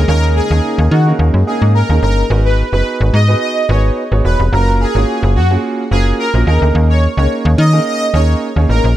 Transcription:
0.00 2.26 C#3 medium
0.00 2.26 G#3 medium
0.00 2.26 A#3 medium
0.00 2.26 D#4 medium
0.00 2.26 G#4 medium
0.08 0.41 D#2 loud
0.08 0.40 A#3 medium
0.08 0.40 C#4 medium
0.08 0.40 D#4 medium
0.08 0.40 G#4 medium
0.08 0.33 A#4 loud
0.08 0.40 C#5 medium
0.36 0.76 G#4 medium
0.50 0.61 D#2 medium
0.50 0.92 A#3 medium
0.50 0.92 C#4 medium
0.50 0.92 D#4 medium
0.50 0.92 G#4 medium
0.50 0.92 A#4 medium
0.78 0.89 D#2 loud
0.91 1.13 D#3 loud
0.91 1.05 F#4 medium
1.06 1.38 A#3 medium
1.06 1.38 C#4 medium
1.06 1.38 D#4 medium
1.06 1.38 G#4 medium
1.06 1.38 A#4 medium
1.19 1.31 D#2 loud
1.34 1.44 F#2 medium
1.47 1.79 A#3 medium
1.47 1.79 C#4 medium
1.47 1.79 D#4 medium
1.47 1.60 G#4 medium
1.47 1.79 G#4 medium
1.47 1.79 A#4 medium
1.62 1.83 G#2 medium
1.75 1.88 A#4 medium
1.89 2.00 D#2 medium
1.89 2.21 A#3 medium
1.89 2.21 C#4 medium
1.89 2.21 D#4 medium
1.89 2.21 G#4 medium
1.89 2.21 A#4 medium
2.02 2.24 G1 medium
2.02 2.16 A#4 medium
2.30 2.63 G#1 loud
2.30 2.62 B3 medium
2.30 2.62 D#4 medium
2.30 2.62 F#4 medium
2.30 2.62 G#4 medium
2.30 2.62 B4 medium
2.45 2.57 B4 medium
2.73 2.83 F#1 medium
2.73 3.14 B3 medium
2.73 3.14 D#4 medium
2.73 3.14 F#4 medium
2.73 3.14 G#4 medium
2.73 2.85 B4 medium
2.73 3.14 B4 medium
3.01 3.11 G#1 loud
3.14 3.35 G#2 loud
3.14 3.38 D#5 medium
3.28 3.60 B3 medium
3.28 3.60 D#4 medium
3.28 3.60 F#4 medium
3.28 3.60 G#4 medium
3.28 3.60 B4 medium
3.41 3.66 D#5 loud
3.69 3.91 G#1 loud
3.69 4.01 B3 medium
3.69 4.01 D#4 medium
3.69 4.01 F#4 medium
3.69 4.01 G#4 medium
3.69 4.01 B4 medium
3.69 3.82 C#5 medium
4.12 4.22 G#1 loud
4.12 4.43 B3 medium
4.12 4.43 D#4 medium
4.12 4.43 F#4 medium
4.12 4.43 G#4 medium
4.12 4.43 C#5 medium
4.25 4.36 E1 medium
4.25 4.38 B4 medium
4.40 4.50 F1 loud
4.52 4.86 F#1 loud
4.52 4.84 A#3 medium
4.52 4.84 C#4 medium
4.52 4.84 F4 medium
4.52 4.84 F#4 medium
4.52 4.77 A#4 loud
4.52 4.85 A#4 medium
4.80 5.20 G#4 medium
4.95 5.05 G#1 medium
4.95 5.36 A#3 medium
4.95 5.36 C#4 medium
4.95 5.36 F4 medium
4.95 5.37 F#4 medium
4.95 5.37 C#5 medium
5.23 5.37 F#1 loud
5.36 5.57 F#2 loud
5.36 5.49 F#4 medium
5.50 5.82 A#3 medium
5.50 5.82 C#4 medium
5.50 5.82 F4 medium
5.50 5.82 F#4 medium
5.50 5.82 G#4 medium
5.91 6.13 F#1 loud
5.91 6.23 A#3 medium
5.91 6.23 C#4 medium
5.91 6.23 F4 medium
5.91 6.23 F#4 medium
5.91 6.05 G#4 medium
5.91 6.24 A#4 medium
6.19 6.32 A#4 medium
6.34 6.44 A#1 medium
6.34 6.45 A#3 medium
6.34 6.45 C#4 medium
6.34 6.47 F4 medium
6.34 6.47 F#4 medium
6.34 6.46 A#4 medium
6.47 6.58 D#2 loud
6.47 7.03 A#3 medium
6.47 7.03 C#4 medium
6.47 7.03 D#4 medium
6.47 7.03 G#4 medium
6.47 6.60 A#4 medium
6.47 7.03 A#4 medium
6.62 6.72 D2 medium
6.75 7.08 D#2 loud
6.90 7.01 C#5 medium
7.17 7.27 C#2 loud
7.17 7.59 A#3 medium
7.17 7.59 C#4 medium
7.17 7.59 D#4 medium
7.17 7.59 G#4 medium
7.17 7.59 A#4 medium
7.17 7.29 C#5 medium
7.45 7.55 D#2 loud
7.58 7.80 D#3 loud
7.58 7.83 D#5 medium
7.73 8.04 A#3 medium
7.73 8.04 C#4 medium
7.73 8.04 D#4 medium
7.73 8.04 G#4 medium
7.73 8.04 A#4 medium
7.86 8.11 D#5 medium
8.13 8.35 D#2 loud
8.13 8.46 A#3 medium
8.13 8.46 C#4 medium
8.13 8.46 D#4 medium
8.13 8.46 G#4 medium
8.13 8.46 A#4 medium
8.13 8.27 C#5 medium
8.56 8.66 D#2 medium
8.56 8.88 A#3 medium
8.56 8.88 C#4 medium
8.56 8.88 D#4 medium
8.56 8.88 G#4 medium
8.56 8.88 C#5 medium
8.69 8.81 A1 medium
8.69 8.82 A#4 medium
8.84 8.94 A#1 loud

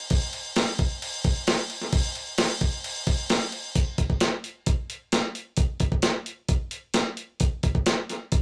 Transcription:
0.10 kick loud
0.10 crash medium
0.33 crash medium
0.56 snare loud
0.56 crash medium
0.79 kick medium
0.79 crash medium
1.02 crash medium
1.24 kick loud
1.24 crash medium
1.47 snare loud
1.47 crash medium
1.70 crash medium
1.81 snare soft
1.93 kick loud
1.93 crash medium
2.15 crash medium
2.38 snare loud
2.38 crash loud
2.61 kick medium
2.61 crash medium
2.84 crash medium
3.07 kick medium
3.07 crash medium
3.30 snare loud
3.30 crash medium
3.52 crash medium
3.75 kick loud
3.75 open hi-hat medium
3.98 kick medium
3.98 open hi-hat soft
4.10 kick medium
4.20 snare loud
4.20 open hi-hat medium
4.44 open hi-hat medium
4.66 kick loud
4.66 open hi-hat medium
4.90 open hi-hat medium
5.12 snare loud
5.12 open hi-hat medium
5.35 open hi-hat medium
5.57 kick loud
5.57 open hi-hat medium
5.80 kick medium
5.80 open hi-hat medium
5.92 kick medium
6.02 snare loud
6.02 open hi-hat medium
6.26 open hi-hat medium
6.49 kick loud
6.49 open hi-hat medium
6.71 open hi-hat medium
6.94 snare loud
6.94 open hi-hat medium
7.17 open hi-hat medium
7.40 kick loud
7.40 open hi-hat medium
7.63 kick medium
7.63 open hi-hat medium
7.75 kick medium
7.86 snare loud
7.86 open hi-hat medium
8.09 snare soft
8.09 open hi-hat medium
8.32 kick loud
8.32 open hi-hat medium

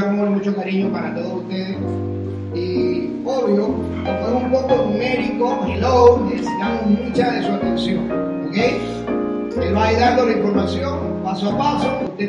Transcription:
0.80 1.77 A#2 soft
0.80 1.78 F3 soft
0.80 1.78 G#3 soft
0.80 1.78 D#4 soft
1.73 2.73 G2 soft
1.73 2.74 G3 soft
1.81 2.76 B3 soft
1.81 2.78 F4 soft
2.26 2.64 G4 soft
2.52 2.85 B4 soft
2.75 3.72 C3 soft
2.75 3.72 A#3 soft
2.75 3.72 D4 soft
2.75 3.73 D#4 soft
3.67 4.67 F2 soft
3.67 4.68 F3 soft
3.75 4.71 A3 soft
3.75 4.73 D#4 soft
4.05 4.66 C5 medium
4.05 4.66 D#5 medium
4.05 4.50 G5 medium
4.69 5.12 A#1 medium
4.69 5.12 D3 medium
4.69 5.51 C5 medium
4.69 5.51 D5 medium
4.69 5.49 G#5 medium
5.18 5.52 G#3 soft
5.18 5.52 A#3 soft
5.18 5.52 C4 soft
5.18 5.52 D4 soft
5.50 6.44 C5 medium
5.50 6.44 D5 medium
5.50 6.10 G#5 medium
5.66 6.08 F1 medium
6.16 6.50 G#3 soft
6.16 6.50 A#3 soft
6.16 6.50 C4 soft
6.16 6.50 D4 soft
6.46 6.62 A#5 medium
6.63 7.07 D#2 medium
6.63 7.57 A#4 medium
6.63 7.57 C#5 medium
6.63 7.47 G5 medium
7.13 7.47 F3 soft
7.13 7.47 G3 soft
7.13 7.47 C#4 soft
7.13 7.47 D#4 soft
7.44 7.59 F5 medium
7.61 8.03 A#1 medium
7.61 8.03 A#2 medium
7.61 8.55 F4 medium
7.61 8.10 G4 medium
7.61 8.06 C#5 medium
8.10 8.44 F3 medium
8.10 8.44 G3 soft
8.10 8.44 C#4 soft
8.10 8.45 D#4 medium
8.10 8.56 G4 medium
8.10 8.55 A#4 medium
8.10 8.59 D#5 medium
8.59 9.01 A#1 medium
8.59 9.08 G#4 medium
8.59 9.06 D5 medium
8.59 9.03 F5 medium
9.07 9.41 G#3 medium
9.07 9.42 A#3 soft
9.07 9.42 C4 soft
9.07 9.42 D4 medium
9.07 9.56 F4 medium
9.07 9.56 G#4 medium
9.07 9.48 D5 medium
9.51 9.55 A#4 medium
9.56 9.98 F1 medium
9.56 10.50 F4 medium
9.56 10.04 G#4 medium
9.56 10.06 C5 medium
10.04 10.39 G#3 soft
10.04 10.39 A#3 soft
10.04 10.39 C4 soft
10.04 10.39 D4 medium
10.04 10.50 G#4 soft
10.04 10.50 D5 medium
10.04 10.55 F5 medium
10.54 10.96 F2 medium
10.54 10.96 F3 medium
10.54 11.47 G#4 soft
10.54 11.47 C5 soft
10.54 10.99 D#5 medium
11.02 11.36 F3 soft
11.02 11.36 G#3 soft
11.02 11.36 D#4 soft
11.50 11.92 A#1 medium
11.50 11.92 D3 medium
11.82 12.07 C5 medium
11.82 12.07 D5 medium
11.82 12.07 G5 medium
11.99 12.07 G#3 soft
11.99 12.07 A#3 soft
11.99 12.07 C4 soft
11.99 12.07 D4 soft

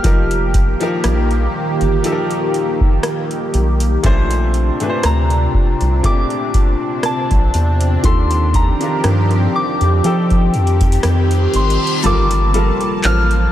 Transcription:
0.00 4.00 D#3 medium
0.00 0.53 F3 medium
0.00 4.00 A#3 medium
0.00 0.53 D#4 medium
0.00 4.00 G4 medium
0.00 2.51 F6 medium
0.00 kick loud
0.04 0.71 F1 loud
0.04 0.54 G4 medium
0.04 0.54 A#4 medium
0.04 closed hi-hat medium
0.31 closed hi-hat medium
0.54 kick medium
0.54 closed hi-hat medium
0.80 1.61 F3 medium
0.80 1.61 D#4 medium
0.80 1.62 G4 medium
0.80 1.62 A#4 medium
0.80 closed hi-hat soft
1.04 1.47 A#1 medium
1.04 cross-stick medium
1.04 closed hi-hat medium
1.31 closed hi-hat soft
1.81 2.01 G1 medium
1.81 closed hi-hat soft
2.03 3.36 F3 medium
2.03 3.36 D#4 medium
2.03 3.37 G4 medium
2.03 2.12 A4 medium
2.03 closed hi-hat medium
2.12 3.40 A#4 medium
2.31 closed hi-hat soft
2.54 closed hi-hat medium
2.81 kick medium
3.03 cross-stick loud
3.03 closed hi-hat medium
3.31 closed hi-hat medium
3.54 3.97 B1 medium
3.54 closed hi-hat medium
3.80 closed hi-hat medium
4.03 4.71 A#1 loud
4.03 4.53 A#2 medium
4.03 8.00 C3 medium
4.03 4.53 A3 medium
4.03 12.00 C4 medium
4.03 10.00 D4 medium
4.03 4.54 D4 medium
4.03 4.54 C5 loud
4.03 kick loud
4.03 closed hi-hat medium
4.31 closed hi-hat medium
4.54 closed hi-hat medium
4.80 5.61 A#2 medium
4.80 5.61 A3 medium
4.80 5.62 D4 medium
4.80 4.88 B4 medium
4.80 closed hi-hat soft
4.89 5.66 C5 medium
5.03 5.47 D2 medium
5.03 6.08 A#5 medium
5.03 cross-stick loud
5.03 closed hi-hat medium
5.30 closed hi-hat soft
5.54 kick medium
5.81 6.01 C2 medium
5.81 closed hi-hat soft
6.03 7.36 A#2 medium
6.03 7.36 A3 medium
6.03 6.12 C4 medium
6.03 7.37 G4 medium
6.03 7.08 D6 loud
6.03 kick medium
6.03 closed hi-hat medium
6.12 7.40 D4 medium
6.30 closed hi-hat soft
6.54 kick loud
6.54 closed hi-hat medium
7.03 8.08 A5 medium
7.03 cross-stick loud
7.03 closed hi-hat medium
7.31 7.51 A#1 medium
7.31 kick medium
7.31 closed hi-hat soft
7.54 7.97 E2 medium
7.54 closed hi-hat medium
7.81 closed hi-hat medium
8.03 8.71 D#2 loud
8.03 8.53 D#3 medium
8.03 10.02 F3 medium
8.03 8.53 D4 medium
8.03 8.53 F4 medium
8.03 10.02 G4 medium
8.03 8.54 G4 medium
8.03 8.54 A4 medium
8.03 8.56 C6 loud
8.03 kick loud
8.03 closed hi-hat medium
8.31 closed hi-hat medium
8.54 9.58 A#5 medium
8.54 kick medium
8.54 closed hi-hat medium
8.80 9.61 D#3 medium
8.80 9.61 D4 medium
8.80 9.62 F4 medium
8.80 9.62 G4 medium
8.80 9.62 A#4 medium
8.80 closed hi-hat soft
9.04 9.47 G2 loud
9.04 cross-stick loud
9.04 closed hi-hat medium
9.31 closed hi-hat soft
9.56 10.01 D6 medium
9.81 10.01 F2 medium
9.81 closed hi-hat soft
10.03 12.02 D#3 medium
10.03 11.36 F3 medium
10.03 10.56 F3 loud
10.03 11.37 D#4 medium
10.03 12.02 G4 medium
10.03 11.37 G4 medium
10.03 11.38 A4 medium
10.03 11.51 G5 medium
10.03 closed hi-hat medium
10.03 reverse cymbal medium
10.30 kick medium
10.30 closed hi-hat soft
10.54 10.97 F2 medium
10.54 closed hi-hat soft
10.67 closed hi-hat soft
10.81 kick medium
10.81 closed hi-hat medium
10.92 closed hi-hat medium
11.03 11.47 F2 loud
11.03 cross-stick loud
11.03 closed hi-hat medium
11.31 closed hi-hat soft
11.54 11.78 G#1 medium
11.54 12.07 C6 medium
11.54 closed hi-hat medium
11.70 closed hi-hat medium
11.87 closed hi-hat soft
12.03 12.71 G1 loud
12.03 13.52 F3 medium
12.03 12.38 G3 medium
12.03 13.52 A#3 medium
12.03 12.38 F4 medium
12.03 12.39 A4 medium
12.03 12.39 A#4 medium
12.03 13.18 A5 medium
12.03 13.52 A5 medium
12.03 13.01 D6 medium
12.03 closed hi-hat medium
12.03 impact medium
12.31 closed hi-hat medium
12.53 13.20 G3 medium
12.53 13.21 F4 medium
12.53 13.21 A4 medium
12.53 13.22 A#4 medium
12.53 closed hi-hat medium
12.81 closed hi-hat medium
13.04 13.47 A1 loud
13.04 13.52 F6 loud
13.04 clap loud
13.04 closed hi-hat medium
13.31 closed hi-hat soft

